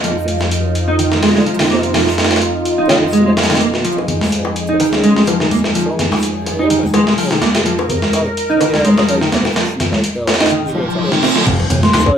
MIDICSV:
0, 0, Header, 1, 8, 480
1, 0, Start_track
1, 0, Key_signature, -4, "minor"
1, 0, Tempo, 476190
1, 36, Time_signature, 4, 2, 24, 8
1, 12255, End_track
2, 0, Start_track
2, 0, Title_t, "Synth bell"
2, 0, Program_c, 0, 98
2, 11926, Note_on_c, 0, 84, 89
2, 11997, Note_off_c, 0, 84, 0
2, 12032, Note_on_c, 0, 84, 79
2, 12117, Note_off_c, 0, 84, 0
2, 12255, End_track
3, 0, Start_track
3, 0, Title_t, "Analog synth pad"
3, 0, Program_c, 1, 89
3, 0, Note_on_c, 1, 41, 83
3, 0, Note_on_c, 1, 53, 75
3, 0, Note_on_c, 1, 63, 74
3, 38, Note_on_c, 1, 65, 94
3, 3864, Note_off_c, 1, 65, 0
3, 3879, Note_on_c, 1, 68, 90
3, 7705, Note_off_c, 1, 68, 0
3, 7717, Note_on_c, 1, 70, 94
3, 10556, Note_off_c, 1, 41, 0
3, 10556, Note_off_c, 1, 63, 0
3, 10557, Note_off_c, 1, 53, 0
3, 10593, Note_off_c, 1, 70, 0
3, 11554, Note_on_c, 1, 53, 84
3, 11556, Note_on_c, 1, 60, 78
3, 11556, Note_on_c, 1, 63, 78
3, 11556, Note_on_c, 1, 68, 97
3, 12255, Note_off_c, 1, 53, 0
3, 12255, Note_off_c, 1, 60, 0
3, 12255, Note_off_c, 1, 63, 0
3, 12255, Note_off_c, 1, 68, 0
3, 12255, End_track
4, 0, Start_track
4, 0, Title_t, "Clean electric guitar"
4, 0, Program_c, 2, 27
4, 35, Note_on_c, 2, 53, 77
4, 159, Note_off_c, 2, 53, 0
4, 884, Note_on_c, 2, 63, 91
4, 964, Note_off_c, 2, 63, 0
4, 993, Note_on_c, 2, 51, 75
4, 1118, Note_off_c, 2, 51, 0
4, 1233, Note_on_c, 2, 56, 99
4, 1351, Note_off_c, 2, 56, 0
4, 1365, Note_on_c, 2, 56, 92
4, 1412, Note_off_c, 2, 56, 0
4, 1475, Note_on_c, 2, 53, 80
4, 1592, Note_off_c, 2, 53, 0
4, 1605, Note_on_c, 2, 51, 71
4, 1653, Note_off_c, 2, 51, 0
4, 1716, Note_on_c, 2, 58, 96
4, 1771, Note_off_c, 2, 58, 0
4, 1954, Note_on_c, 2, 53, 75
4, 2078, Note_off_c, 2, 53, 0
4, 2804, Note_on_c, 2, 63, 93
4, 2883, Note_off_c, 2, 63, 0
4, 2912, Note_on_c, 2, 51, 76
4, 3037, Note_off_c, 2, 51, 0
4, 3153, Note_on_c, 2, 56, 97
4, 3271, Note_off_c, 2, 56, 0
4, 3285, Note_on_c, 2, 56, 93
4, 3333, Note_off_c, 2, 56, 0
4, 3392, Note_on_c, 2, 53, 79
4, 3511, Note_off_c, 2, 53, 0
4, 3527, Note_on_c, 2, 51, 71
4, 3573, Note_off_c, 2, 51, 0
4, 3632, Note_on_c, 2, 58, 95
4, 3689, Note_off_c, 2, 58, 0
4, 3875, Note_on_c, 2, 53, 72
4, 3999, Note_off_c, 2, 53, 0
4, 4726, Note_on_c, 2, 63, 91
4, 4804, Note_off_c, 2, 63, 0
4, 4835, Note_on_c, 2, 51, 73
4, 4959, Note_off_c, 2, 51, 0
4, 5076, Note_on_c, 2, 56, 100
4, 5193, Note_off_c, 2, 56, 0
4, 5203, Note_on_c, 2, 56, 93
4, 5252, Note_off_c, 2, 56, 0
4, 5316, Note_on_c, 2, 53, 79
4, 5433, Note_off_c, 2, 53, 0
4, 5446, Note_on_c, 2, 51, 74
4, 5493, Note_off_c, 2, 51, 0
4, 5557, Note_on_c, 2, 58, 98
4, 5612, Note_off_c, 2, 58, 0
4, 5795, Note_on_c, 2, 53, 77
4, 5919, Note_off_c, 2, 53, 0
4, 6645, Note_on_c, 2, 63, 91
4, 6724, Note_off_c, 2, 63, 0
4, 6755, Note_on_c, 2, 51, 76
4, 6879, Note_off_c, 2, 51, 0
4, 6995, Note_on_c, 2, 56, 97
4, 7112, Note_off_c, 2, 56, 0
4, 7124, Note_on_c, 2, 56, 94
4, 7172, Note_off_c, 2, 56, 0
4, 7234, Note_on_c, 2, 53, 77
4, 7352, Note_off_c, 2, 53, 0
4, 7366, Note_on_c, 2, 51, 73
4, 7413, Note_off_c, 2, 51, 0
4, 7472, Note_on_c, 2, 58, 96
4, 7529, Note_off_c, 2, 58, 0
4, 7714, Note_on_c, 2, 53, 75
4, 7838, Note_off_c, 2, 53, 0
4, 8564, Note_on_c, 2, 63, 91
4, 8644, Note_off_c, 2, 63, 0
4, 8674, Note_on_c, 2, 51, 77
4, 8798, Note_off_c, 2, 51, 0
4, 8915, Note_on_c, 2, 56, 99
4, 9032, Note_off_c, 2, 56, 0
4, 9044, Note_on_c, 2, 56, 97
4, 9092, Note_off_c, 2, 56, 0
4, 9153, Note_on_c, 2, 53, 84
4, 9271, Note_off_c, 2, 53, 0
4, 9283, Note_on_c, 2, 51, 72
4, 9332, Note_off_c, 2, 51, 0
4, 9393, Note_on_c, 2, 58, 98
4, 9450, Note_off_c, 2, 58, 0
4, 9633, Note_on_c, 2, 53, 78
4, 9758, Note_off_c, 2, 53, 0
4, 10486, Note_on_c, 2, 63, 93
4, 10564, Note_off_c, 2, 63, 0
4, 10595, Note_on_c, 2, 51, 76
4, 10719, Note_off_c, 2, 51, 0
4, 10833, Note_on_c, 2, 53, 74
4, 10890, Note_off_c, 2, 53, 0
4, 10965, Note_on_c, 2, 53, 72
4, 11044, Note_off_c, 2, 53, 0
4, 11073, Note_on_c, 2, 53, 80
4, 11197, Note_off_c, 2, 53, 0
4, 11201, Note_on_c, 2, 51, 77
4, 11303, Note_off_c, 2, 51, 0
4, 11311, Note_on_c, 2, 60, 73
4, 11436, Note_off_c, 2, 60, 0
4, 11440, Note_on_c, 2, 53, 75
4, 11542, Note_off_c, 2, 53, 0
4, 11554, Note_on_c, 2, 53, 83
4, 11678, Note_off_c, 2, 53, 0
4, 12255, End_track
5, 0, Start_track
5, 0, Title_t, "Picked electric bass"
5, 0, Program_c, 3, 34
5, 11557, Note_on_c, 3, 29, 98
5, 11651, Note_off_c, 3, 29, 0
5, 11794, Note_on_c, 3, 29, 90
5, 11890, Note_off_c, 3, 29, 0
5, 12036, Note_on_c, 3, 39, 103
5, 12131, Note_off_c, 3, 39, 0
5, 12255, End_track
6, 0, Start_track
6, 0, Title_t, "Impact"
6, 0, Program_c, 4, 103
6, 11555, Note_on_c, 4, 60, 73
6, 12255, Note_off_c, 4, 60, 0
6, 12255, End_track
7, 0, Start_track
7, 0, Title_t, "Reverse cymbal"
7, 0, Program_c, 5, 119
7, 10595, Note_on_c, 5, 60, 72
7, 11556, Note_off_c, 5, 60, 0
7, 12255, End_track
8, 0, Start_track
8, 0, Title_t, "Drums"
8, 40, Note_on_c, 9, 42, 83
8, 141, Note_off_c, 9, 42, 0
8, 281, Note_on_c, 9, 42, 63
8, 381, Note_off_c, 9, 42, 0
8, 410, Note_on_c, 9, 38, 45
8, 510, Note_off_c, 9, 38, 0
8, 518, Note_on_c, 9, 42, 83
8, 619, Note_off_c, 9, 42, 0
8, 758, Note_on_c, 9, 42, 67
8, 858, Note_off_c, 9, 42, 0
8, 997, Note_on_c, 9, 42, 84
8, 1098, Note_off_c, 9, 42, 0
8, 1126, Note_on_c, 9, 38, 47
8, 1227, Note_off_c, 9, 38, 0
8, 1236, Note_on_c, 9, 38, 99
8, 1236, Note_on_c, 9, 46, 69
8, 1337, Note_off_c, 9, 38, 0
8, 1337, Note_off_c, 9, 46, 0
8, 1366, Note_on_c, 9, 38, 38
8, 1467, Note_off_c, 9, 38, 0
8, 1477, Note_on_c, 9, 42, 56
8, 1577, Note_off_c, 9, 42, 0
8, 1605, Note_on_c, 9, 38, 102
8, 1605, Note_on_c, 9, 46, 71
8, 1706, Note_off_c, 9, 38, 0
8, 1706, Note_off_c, 9, 46, 0
8, 1716, Note_on_c, 9, 38, 39
8, 1817, Note_off_c, 9, 38, 0
8, 1848, Note_on_c, 9, 42, 56
8, 1949, Note_off_c, 9, 42, 0
8, 1958, Note_on_c, 9, 38, 100
8, 1958, Note_on_c, 9, 46, 69
8, 2059, Note_off_c, 9, 38, 0
8, 2059, Note_off_c, 9, 46, 0
8, 2087, Note_on_c, 9, 38, 39
8, 2188, Note_off_c, 9, 38, 0
8, 2198, Note_on_c, 9, 38, 83
8, 2198, Note_on_c, 9, 42, 62
8, 2262, Note_off_c, 9, 38, 0
8, 2262, Note_off_c, 9, 42, 0
8, 2262, Note_on_c, 9, 38, 87
8, 2262, Note_on_c, 9, 42, 63
8, 2325, Note_off_c, 9, 38, 0
8, 2325, Note_off_c, 9, 42, 0
8, 2325, Note_on_c, 9, 38, 86
8, 2325, Note_on_c, 9, 42, 62
8, 2380, Note_off_c, 9, 38, 0
8, 2380, Note_off_c, 9, 42, 0
8, 2380, Note_on_c, 9, 38, 87
8, 2380, Note_on_c, 9, 42, 64
8, 2436, Note_off_c, 9, 42, 0
8, 2436, Note_on_c, 9, 42, 81
8, 2481, Note_off_c, 9, 38, 0
8, 2537, Note_off_c, 9, 42, 0
8, 2675, Note_on_c, 9, 42, 67
8, 2776, Note_off_c, 9, 42, 0
8, 2916, Note_on_c, 9, 38, 102
8, 2916, Note_on_c, 9, 42, 74
8, 3017, Note_off_c, 9, 38, 0
8, 3017, Note_off_c, 9, 42, 0
8, 3157, Note_on_c, 9, 42, 62
8, 3258, Note_off_c, 9, 42, 0
8, 3397, Note_on_c, 9, 38, 83
8, 3397, Note_on_c, 9, 42, 61
8, 3463, Note_off_c, 9, 38, 0
8, 3463, Note_off_c, 9, 42, 0
8, 3463, Note_on_c, 9, 38, 82
8, 3463, Note_on_c, 9, 42, 64
8, 3527, Note_off_c, 9, 38, 0
8, 3527, Note_off_c, 9, 42, 0
8, 3527, Note_on_c, 9, 38, 86
8, 3527, Note_on_c, 9, 42, 65
8, 3581, Note_off_c, 9, 38, 0
8, 3581, Note_off_c, 9, 42, 0
8, 3581, Note_on_c, 9, 38, 84
8, 3581, Note_on_c, 9, 42, 66
8, 3637, Note_off_c, 9, 42, 0
8, 3637, Note_on_c, 9, 42, 67
8, 3682, Note_off_c, 9, 38, 0
8, 3737, Note_off_c, 9, 42, 0
8, 3767, Note_on_c, 9, 38, 36
8, 3868, Note_off_c, 9, 38, 0
8, 3876, Note_on_c, 9, 42, 83
8, 3977, Note_off_c, 9, 42, 0
8, 4015, Note_on_c, 9, 60, 49
8, 4110, Note_on_c, 9, 64, 67
8, 4115, Note_on_c, 9, 42, 64
8, 4116, Note_off_c, 9, 60, 0
8, 4211, Note_off_c, 9, 64, 0
8, 4216, Note_off_c, 9, 42, 0
8, 4247, Note_on_c, 9, 38, 43
8, 4247, Note_on_c, 9, 63, 84
8, 4348, Note_off_c, 9, 38, 0
8, 4348, Note_off_c, 9, 63, 0
8, 4357, Note_on_c, 9, 42, 87
8, 4458, Note_off_c, 9, 42, 0
8, 4483, Note_on_c, 9, 60, 69
8, 4584, Note_off_c, 9, 60, 0
8, 4596, Note_on_c, 9, 42, 68
8, 4697, Note_off_c, 9, 42, 0
8, 4836, Note_on_c, 9, 42, 85
8, 4841, Note_on_c, 9, 60, 45
8, 4937, Note_off_c, 9, 42, 0
8, 4941, Note_off_c, 9, 60, 0
8, 4963, Note_on_c, 9, 63, 63
8, 4967, Note_on_c, 9, 38, 46
8, 5063, Note_off_c, 9, 63, 0
8, 5068, Note_off_c, 9, 38, 0
8, 5077, Note_on_c, 9, 42, 66
8, 5177, Note_off_c, 9, 42, 0
8, 5206, Note_on_c, 9, 38, 43
8, 5307, Note_off_c, 9, 38, 0
8, 5315, Note_on_c, 9, 42, 84
8, 5320, Note_on_c, 9, 60, 66
8, 5416, Note_off_c, 9, 42, 0
8, 5421, Note_off_c, 9, 60, 0
8, 5446, Note_on_c, 9, 38, 38
8, 5546, Note_off_c, 9, 38, 0
8, 5557, Note_on_c, 9, 42, 67
8, 5557, Note_on_c, 9, 63, 96
8, 5658, Note_off_c, 9, 42, 0
8, 5658, Note_off_c, 9, 63, 0
8, 5685, Note_on_c, 9, 60, 53
8, 5688, Note_on_c, 9, 38, 42
8, 5786, Note_off_c, 9, 60, 0
8, 5789, Note_off_c, 9, 38, 0
8, 5798, Note_on_c, 9, 42, 84
8, 5899, Note_off_c, 9, 42, 0
8, 6038, Note_on_c, 9, 38, 39
8, 6038, Note_on_c, 9, 42, 66
8, 6039, Note_on_c, 9, 64, 71
8, 6139, Note_off_c, 9, 38, 0
8, 6139, Note_off_c, 9, 42, 0
8, 6140, Note_off_c, 9, 64, 0
8, 6162, Note_on_c, 9, 63, 79
8, 6169, Note_on_c, 9, 38, 35
8, 6172, Note_on_c, 9, 60, 75
8, 6263, Note_off_c, 9, 63, 0
8, 6270, Note_off_c, 9, 38, 0
8, 6272, Note_off_c, 9, 60, 0
8, 6277, Note_on_c, 9, 42, 80
8, 6377, Note_off_c, 9, 42, 0
8, 6514, Note_on_c, 9, 60, 49
8, 6517, Note_on_c, 9, 42, 66
8, 6615, Note_off_c, 9, 60, 0
8, 6617, Note_off_c, 9, 42, 0
8, 6755, Note_on_c, 9, 42, 84
8, 6856, Note_off_c, 9, 42, 0
8, 6887, Note_on_c, 9, 63, 65
8, 6988, Note_off_c, 9, 63, 0
8, 6992, Note_on_c, 9, 60, 80
8, 6996, Note_on_c, 9, 42, 67
8, 7093, Note_off_c, 9, 60, 0
8, 7097, Note_off_c, 9, 42, 0
8, 7127, Note_on_c, 9, 38, 47
8, 7228, Note_off_c, 9, 38, 0
8, 7236, Note_on_c, 9, 46, 75
8, 7337, Note_off_c, 9, 46, 0
8, 7366, Note_on_c, 9, 38, 46
8, 7379, Note_on_c, 9, 60, 45
8, 7467, Note_off_c, 9, 38, 0
8, 7474, Note_on_c, 9, 63, 87
8, 7476, Note_on_c, 9, 38, 105
8, 7476, Note_on_c, 9, 42, 75
8, 7480, Note_off_c, 9, 60, 0
8, 7575, Note_off_c, 9, 63, 0
8, 7577, Note_off_c, 9, 38, 0
8, 7577, Note_off_c, 9, 42, 0
8, 7607, Note_on_c, 9, 38, 100
8, 7607, Note_on_c, 9, 42, 78
8, 7708, Note_off_c, 9, 38, 0
8, 7708, Note_off_c, 9, 42, 0
8, 7719, Note_on_c, 9, 42, 84
8, 7820, Note_off_c, 9, 42, 0
8, 7850, Note_on_c, 9, 60, 84
8, 7951, Note_off_c, 9, 60, 0
8, 7956, Note_on_c, 9, 64, 71
8, 7960, Note_on_c, 9, 42, 65
8, 8057, Note_off_c, 9, 64, 0
8, 8060, Note_off_c, 9, 42, 0
8, 8088, Note_on_c, 9, 38, 45
8, 8088, Note_on_c, 9, 63, 75
8, 8189, Note_off_c, 9, 38, 0
8, 8189, Note_off_c, 9, 63, 0
8, 8198, Note_on_c, 9, 42, 84
8, 8198, Note_on_c, 9, 60, 54
8, 8299, Note_off_c, 9, 42, 0
8, 8299, Note_off_c, 9, 60, 0
8, 8439, Note_on_c, 9, 42, 66
8, 8540, Note_off_c, 9, 42, 0
8, 8675, Note_on_c, 9, 60, 79
8, 8678, Note_on_c, 9, 42, 86
8, 8776, Note_off_c, 9, 60, 0
8, 8779, Note_off_c, 9, 42, 0
8, 8804, Note_on_c, 9, 63, 63
8, 8807, Note_on_c, 9, 38, 47
8, 8905, Note_off_c, 9, 63, 0
8, 8908, Note_off_c, 9, 38, 0
8, 8917, Note_on_c, 9, 42, 67
8, 9018, Note_off_c, 9, 42, 0
8, 9047, Note_on_c, 9, 38, 45
8, 9052, Note_on_c, 9, 60, 51
8, 9148, Note_off_c, 9, 38, 0
8, 9152, Note_off_c, 9, 60, 0
8, 9158, Note_on_c, 9, 42, 82
8, 9258, Note_off_c, 9, 42, 0
8, 9287, Note_on_c, 9, 38, 37
8, 9388, Note_off_c, 9, 38, 0
8, 9398, Note_on_c, 9, 38, 99
8, 9398, Note_on_c, 9, 42, 77
8, 9398, Note_on_c, 9, 63, 81
8, 9499, Note_off_c, 9, 38, 0
8, 9499, Note_off_c, 9, 42, 0
8, 9499, Note_off_c, 9, 63, 0
8, 9527, Note_on_c, 9, 60, 75
8, 9528, Note_on_c, 9, 38, 41
8, 9627, Note_off_c, 9, 60, 0
8, 9629, Note_off_c, 9, 38, 0
8, 9637, Note_on_c, 9, 38, 100
8, 9637, Note_on_c, 9, 42, 76
8, 9738, Note_off_c, 9, 38, 0
8, 9738, Note_off_c, 9, 42, 0
8, 9878, Note_on_c, 9, 38, 38
8, 9878, Note_on_c, 9, 42, 65
8, 9878, Note_on_c, 9, 60, 50
8, 9880, Note_on_c, 9, 64, 79
8, 9979, Note_off_c, 9, 38, 0
8, 9979, Note_off_c, 9, 42, 0
8, 9979, Note_off_c, 9, 60, 0
8, 9981, Note_off_c, 9, 64, 0
8, 10001, Note_on_c, 9, 63, 89
8, 10008, Note_on_c, 9, 38, 35
8, 10101, Note_off_c, 9, 63, 0
8, 10109, Note_off_c, 9, 38, 0
8, 10117, Note_on_c, 9, 42, 86
8, 10218, Note_off_c, 9, 42, 0
8, 10357, Note_on_c, 9, 38, 84
8, 10357, Note_on_c, 9, 42, 66
8, 10358, Note_on_c, 9, 60, 72
8, 10423, Note_off_c, 9, 38, 0
8, 10423, Note_off_c, 9, 42, 0
8, 10423, Note_on_c, 9, 38, 88
8, 10423, Note_on_c, 9, 42, 65
8, 10459, Note_off_c, 9, 60, 0
8, 10488, Note_off_c, 9, 38, 0
8, 10488, Note_off_c, 9, 42, 0
8, 10488, Note_on_c, 9, 38, 89
8, 10488, Note_on_c, 9, 42, 68
8, 10543, Note_off_c, 9, 38, 0
8, 10543, Note_off_c, 9, 42, 0
8, 10543, Note_on_c, 9, 38, 90
8, 10543, Note_on_c, 9, 42, 69
8, 10644, Note_off_c, 9, 38, 0
8, 10644, Note_off_c, 9, 42, 0
8, 11208, Note_on_c, 9, 38, 50
8, 11308, Note_off_c, 9, 38, 0
8, 11319, Note_on_c, 9, 38, 73
8, 11420, Note_off_c, 9, 38, 0
8, 11447, Note_on_c, 9, 38, 78
8, 11547, Note_off_c, 9, 38, 0
8, 11556, Note_on_c, 9, 42, 34
8, 11557, Note_off_c, 9, 42, 0
8, 11557, Note_on_c, 9, 36, 114
8, 11557, Note_on_c, 9, 42, 89
8, 11557, Note_on_c, 9, 49, 93
8, 11658, Note_off_c, 9, 36, 0
8, 11658, Note_off_c, 9, 42, 0
8, 11658, Note_off_c, 9, 49, 0
8, 11690, Note_on_c, 9, 60, 50
8, 11791, Note_off_c, 9, 60, 0
8, 11793, Note_on_c, 9, 64, 79
8, 11796, Note_on_c, 9, 42, 77
8, 11797, Note_off_c, 9, 42, 0
8, 11797, Note_on_c, 9, 42, 70
8, 11894, Note_off_c, 9, 64, 0
8, 11898, Note_off_c, 9, 42, 0
8, 11924, Note_on_c, 9, 63, 95
8, 11926, Note_on_c, 9, 42, 43
8, 11927, Note_on_c, 9, 38, 46
8, 12025, Note_off_c, 9, 63, 0
8, 12027, Note_off_c, 9, 42, 0
8, 12028, Note_off_c, 9, 38, 0
8, 12036, Note_on_c, 9, 39, 110
8, 12036, Note_on_c, 9, 42, 34
8, 12037, Note_off_c, 9, 42, 0
8, 12037, Note_on_c, 9, 38, 115
8, 12037, Note_on_c, 9, 42, 90
8, 12137, Note_off_c, 9, 39, 0
8, 12138, Note_off_c, 9, 38, 0
8, 12138, Note_off_c, 9, 42, 0
8, 12161, Note_on_c, 9, 60, 77
8, 12167, Note_on_c, 9, 36, 98
8, 12255, Note_off_c, 9, 36, 0
8, 12255, Note_off_c, 9, 60, 0
8, 12255, End_track
0, 0, End_of_file